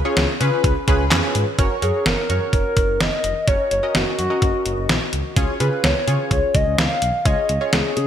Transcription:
0.05 0.31 C#4 medium
0.05 0.31 F4 medium
0.05 0.31 G#4 medium
0.05 0.31 C#5 loud
0.17 0.26 C#2 loud
0.17 snare loud
0.17 closed hi-hat medium
0.40 0.50 C#3 loud
0.40 0.75 C#4 loud
0.40 0.75 F4 medium
0.40 0.75 G#4 medium
0.40 0.75 B4 loud
0.40 closed hi-hat medium
0.64 0.73 C#2 loud
0.64 kick medium
0.64 closed hi-hat medium
0.88 0.97 C#2 medium
0.88 1.05 C#4 medium
0.88 1.05 F4 medium
0.88 1.05 G#4 medium
0.88 1.05 B4 loud
0.88 kick medium
0.88 closed hi-hat medium
1.00 1.09 C#2 loud
1.11 1.21 F2 medium
1.11 1.46 C#4 loud
1.11 1.46 F4 medium
1.11 1.46 G#4 medium
1.11 1.46 B4 loud
1.11 snare loud
1.11 clap loud
1.11 closed hi-hat medium
1.35 1.44 G#2 loud
1.35 closed hi-hat medium
1.59 1.68 F#1 loud
1.59 1.76 C#4 medium
1.59 1.76 F#4 medium
1.59 1.76 A#4 medium
1.59 1.76 C#5 loud
1.59 kick loud
1.59 closed hi-hat medium
1.82 1.92 F#2 loud
1.82 2.17 C#4 medium
1.82 2.17 F#4 medium
1.82 2.08 G#4 medium
1.82 2.17 A#4 medium
1.82 2.17 C#5 medium
1.82 closed hi-hat medium
2.06 2.15 F#1 loud
2.06 2.52 A#4 loud
2.06 snare loud
2.06 closed hi-hat medium
2.29 2.39 F#2 loud
2.29 2.99 C#4 medium
2.29 2.99 F#4 medium
2.29 2.99 A#4 medium
2.29 2.99 C#5 medium
2.29 closed hi-hat medium
2.53 2.62 F#1 loud
2.53 3.02 A#4 loud
2.53 kick medium
2.53 closed hi-hat medium
2.77 2.86 F#1 loud
2.77 kick medium
2.77 closed hi-hat medium
2.89 2.98 F#1 loud
3.00 3.10 F#1 loud
3.00 3.49 D#5 loud
3.00 snare loud
3.00 closed hi-hat medium
3.24 3.33 F1 loud
3.24 closed hi-hat medium
3.48 3.57 F#1 loud
3.48 3.74 C#4 medium
3.48 3.74 F#4 medium
3.48 3.74 A#4 medium
3.48 3.70 C#5 loud
3.48 3.74 C#5 medium
3.48 kick loud
3.48 closed hi-hat medium
3.71 3.81 F#1 loud
3.71 3.96 C#5 medium
3.71 closed hi-hat medium
3.83 4.18 C#4 medium
3.83 4.18 F#4 medium
3.83 4.18 A#4 medium
3.83 4.18 D#5 medium
3.95 4.04 F#1 loud
3.95 4.18 F#4 medium
3.95 snare loud
3.95 closed hi-hat medium
4.18 4.28 F#2 loud
4.18 4.85 F#4 medium
4.18 closed hi-hat medium
4.30 5.00 C#4 medium
4.30 5.00 F#4 medium
4.30 5.00 A#4 medium
4.30 5.00 D#5 medium
4.42 4.51 F#1 loud
4.42 kick medium
4.42 closed hi-hat medium
4.66 4.75 F#1 medium
4.66 closed hi-hat medium
4.77 4.87 F#1 loud
4.89 4.99 A#1 medium
4.89 snare loud
4.89 closed hi-hat medium
5.13 5.22 C#2 medium
5.13 closed hi-hat medium
5.36 5.46 C#2 loud
5.36 5.54 C#4 medium
5.36 5.54 F4 medium
5.36 5.54 G#4 medium
5.36 5.54 C#5 loud
5.36 kick loud
5.36 closed hi-hat medium
5.60 5.70 C#3 loud
5.60 5.95 C#4 medium
5.60 5.95 F4 medium
5.60 5.95 G#4 medium
5.60 5.85 B4 medium
5.60 5.95 B4 medium
5.60 closed hi-hat medium
5.84 5.93 C#2 loud
5.84 6.30 C#5 loud
5.84 snare loud
5.84 closed hi-hat medium
6.07 6.17 C#3 loud
6.07 6.77 C#4 medium
6.07 6.77 F4 medium
6.07 6.77 G#4 medium
6.07 6.77 C#5 medium
6.07 closed hi-hat medium
6.31 6.40 C#2 loud
6.31 6.56 C#5 loud
6.31 kick medium
6.31 closed hi-hat medium
6.55 6.64 C#2 loud
6.55 6.79 D#5 loud
6.55 kick medium
6.55 closed hi-hat medium
6.67 6.76 C#2 loud
6.78 6.88 C#2 loud
6.78 7.27 F5 loud
6.78 snare loud
6.78 closed hi-hat medium
7.02 7.11 B1 medium
7.02 closed hi-hat medium
7.25 7.35 C#2 loud
7.25 7.51 C#4 medium
7.25 7.51 F4 medium
7.25 7.51 G#4 medium
7.25 7.51 C#5 medium
7.25 7.74 D#5 loud
7.25 kick loud
7.25 closed hi-hat medium
7.49 7.59 C#2 loud
7.49 closed hi-hat medium
7.61 7.96 C#4 medium
7.61 7.96 F4 medium
7.61 7.96 G#4 medium
7.61 7.96 C#5 medium
7.73 7.82 C#2 loud
7.73 7.96 G#4 medium
7.73 snare loud
7.73 closed hi-hat medium
7.96 8.06 C#3 loud
7.96 8.07 G#4 medium
7.96 closed hi-hat medium

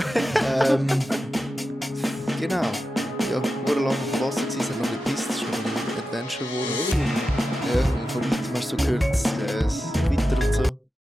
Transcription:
0.00 0.17 C#3 medium
0.00 6.88 C#3 medium
0.00 6.88 G#3 medium
0.00 6.88 B3 medium
0.00 6.88 C#4 medium
0.00 6.91 G#4 medium
0.00 riser medium
0.17 0.25 C#4 medium
0.17 snare soft
0.17 open hi-hat medium
0.30 0.39 G#1 loud
0.30 0.34 B2 medium
0.41 0.51 C#2 medium
0.41 0.63 C#3 medium
0.41 snare soft
0.41 closed hi-hat medium
0.64 0.72 B3 medium
0.64 closed hi-hat medium
0.77 0.86 C#3 medium
0.88 1.10 C#3 medium
0.88 closed hi-hat medium
1.00 closed hi-hat soft
1.11 1.19 C#4 medium
1.11 snare medium
1.11 closed hi-hat medium
1.23 1.27 B2 medium
1.33 1.45 C#2 loud
1.33 1.56 C#3 loud
1.33 snare medium
1.33 closed hi-hat medium
1.57 1.65 B3 medium
1.57 closed hi-hat medium
1.70 1.80 C#3 medium
1.81 2.03 C#3 medium
1.81 closed hi-hat medium
2.04 2.12 C#4 medium
2.04 snare medium
2.04 closed hi-hat medium
2.16 2.25 G#1 medium
2.16 2.21 B2 medium
2.28 2.49 C#3 loud
2.28 snare medium
2.50 2.61 E2 medium
2.50 2.58 B3 medium
2.50 closed hi-hat medium
2.62 2.73 C#3 medium
2.62 snare medium
2.73 2.96 C#3 medium
2.73 closed hi-hat medium
2.96 3.08 G#1 medium
2.96 3.05 C#4 medium
2.96 snare medium
2.96 closed hi-hat medium
3.10 3.14 B2 medium
3.19 3.31 C#2 loud
3.19 3.42 C#3 loud
3.19 snare medium
3.19 closed hi-hat medium
3.44 3.51 B3 loud
3.44 snare medium
3.44 closed hi-hat medium
3.56 3.65 C#3 medium
3.67 3.89 C#3 loud
3.67 snare medium
3.67 closed hi-hat medium
3.90 3.98 B3 loud
3.90 snare medium
3.90 open hi-hat medium
4.02 4.11 G#1 loud
4.02 4.11 C#3 medium
4.13 4.23 C#2 loud
4.13 4.35 C#3 loud
4.13 snare medium
4.13 closed hi-hat loud
4.36 4.44 B3 loud
4.36 snare medium
4.36 closed hi-hat medium
4.49 4.58 C#3 medium
4.60 4.82 C#3 loud
4.60 snare medium
4.60 closed hi-hat medium
4.72 closed hi-hat soft
4.83 4.91 B3 loud
4.83 snare medium
4.83 closed hi-hat medium
4.95 5.04 C#3 medium
5.06 5.17 C#2 loud
5.06 5.27 C#3 loud
5.06 snare medium
5.06 closed hi-hat medium
5.19 snare medium
5.29 5.51 C#3 loud
5.29 snare loud
5.29 closed hi-hat medium
5.42 snare medium
5.53 5.74 C#3 loud
5.53 snare medium
5.53 closed hi-hat loud
5.65 snare medium
5.75 5.97 C#3 loud
5.75 snare medium
5.75 closed hi-hat medium
5.88 5.97 G#1 loud
5.88 snare medium
5.99 reverse cymbal medium
6.92 7.03 C#2 loud
6.92 10.69 C#3 medium
6.92 7.14 C#3 loud
6.92 10.69 G#3 medium
6.92 10.69 B3 medium
6.92 10.69 D#4 medium
6.92 10.69 E4 medium
6.92 kick loud
6.92 closed hi-hat medium
6.92 crash medium
6.92 downlifter medium
7.05 snare soft
7.16 7.23 B3 loud
7.16 snare medium
7.16 closed hi-hat medium
7.28 7.38 C#3 medium
7.28 kick medium
7.38 7.61 C#3 medium
7.38 snare loud
7.38 closed hi-hat medium
7.52 snare medium
7.62 7.70 C#4 medium
7.62 open hi-hat medium
7.74 7.83 G#1 loud
7.74 7.79 B2 medium
7.74 kick loud
7.85 7.96 C#2 loud
7.85 kick loud
7.85 closed hi-hat medium
8.09 8.20 C#3 loud
8.09 closed hi-hat medium
8.21 snare soft
8.32 8.43 C#3 medium
8.32 snare loud
8.32 closed hi-hat medium
8.45 closed hi-hat soft
8.55 closed hi-hat medium
8.78 8.89 C#2 loud
8.78 8.86 C#4 medium
8.78 closed hi-hat loud
8.91 9.01 C#3 loud
9.01 9.13 C#3 loud
9.01 9.48 C#5 medium
9.01 kick medium
9.01 closed hi-hat medium
9.14 kick medium
9.25 9.37 C#3 medium
9.25 snare loud
9.25 closed hi-hat loud
9.37 snare soft
9.48 closed hi-hat medium
9.61 9.70 G#1 loud
9.61 kick loud
9.72 9.79 C#4 medium
9.84 9.90 E3 medium
9.94 10.19 E2 medium
9.94 10.06 C#3 loud
9.94 snare soft
9.94 closed hi-hat medium
10.06 kick medium
10.18 10.38 G#1 loud
10.18 10.29 C#3 medium
10.18 snare loud
10.18 closed hi-hat medium
10.30 10.34 C#3 loud
10.30 snare soft
10.41 10.61 G#1 medium
10.41 10.49 G#4 medium
10.41 closed hi-hat medium
10.54 10.61 G#4 medium
10.64 10.69 C#2 loud
10.64 10.69 C#3 loud
10.64 kick loud
10.64 closed hi-hat medium

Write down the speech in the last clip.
ähm, genau. Ja, lang auf dem Wasser gewesen, es hat noch ein bisschen gepisst, es ist noch ein bisschen Adventure geworden. oh. Ja, und von weitem hast du so gehört, das, äh, das Gewitter und so.